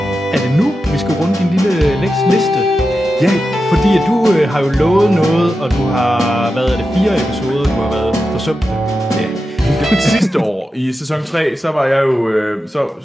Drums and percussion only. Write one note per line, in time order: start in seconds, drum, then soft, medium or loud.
0.12 snare soft
0.36 snare loud
0.36 hi-hat pedal medium
0.60 snare soft
0.84 kick medium
0.84 snare soft
1.08 snare medium
1.20 snare medium
1.33 snare medium
1.33 hi-hat pedal medium
1.57 snare medium
1.69 snare medium
1.81 kick loud
1.81 snare soft
2.05 snare soft
2.30 snare loud
2.30 hi-hat pedal medium
2.55 snare soft
2.79 kick loud
2.79 snare soft
3.04 snare soft
3.16 snare soft
3.27 snare loud
3.27 hi-hat pedal medium
3.51 snare soft
3.76 kick loud
3.76 snare soft
4.00 snare soft
4.25 snare loud
4.25 hi-hat pedal medium
4.50 snare soft
4.62 snare soft
4.74 kick medium
4.74 snare soft
4.99 snare soft
5.11 snare soft
5.22 snare loud
5.22 hi-hat pedal medium
5.47 snare soft
5.71 kick loud
5.71 snare soft
5.96 snare soft
6.20 snare loud
6.20 hi-hat pedal medium
6.44 snare soft
6.68 kick loud
6.68 snare soft
6.92 snare soft
7.05 snare soft
7.17 snare loud
7.17 hi-hat pedal medium
7.41 snare soft
7.65 kick loud
7.65 snare soft
7.90 snare soft
8.13 snare loud
8.13 hi-hat pedal medium
8.38 snare soft
8.62 kick loud
8.62 snare soft
8.87 snare soft
8.99 snare soft
9.11 snare medium
9.11 hi-hat pedal medium
9.35 snare soft
9.59 kick loud
9.59 snare soft
9.83 snare soft
10.07 snare loud
10.07 hi-hat pedal medium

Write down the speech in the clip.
er det nu, vi skal runde din lille liste? Ja, Fordi at du øh, har jo lovet noget, og du har, hvad er det, fire episoder, du har været forsømt det. Ja, det sidste år i sæson 3, så var jeg jo, øh, så,